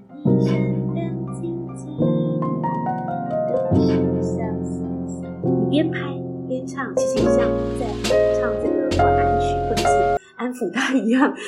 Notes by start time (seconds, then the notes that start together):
0.25 C2 C3 F#3 D#4 A#4
1.98 D#3 F3 A#3 C5
2.42 C6
2.64 A#5
2.86 F#5
3.08 F5
3.30 D#5
3.54 C5
3.71 F2 C3 F#3 D#4
3.76 A4
5.43 C3 F3 C4 F#4
6.97 C5
7.16 A#1 G#3 A#3 C#4, brush sweep, snare
7.20 F4 G#4
7.26 C#5
8.04 snare, hi-hat pedal
8.10 G#4 C5 D#5
8.62 C#4 D#4 F4, muted upright bass stroke
8.91 F1, brush sweep, snare
8.99 G#4 C#5 F5
9.77 snare, hi-hat pedal
9.85 G#4 C#5 F5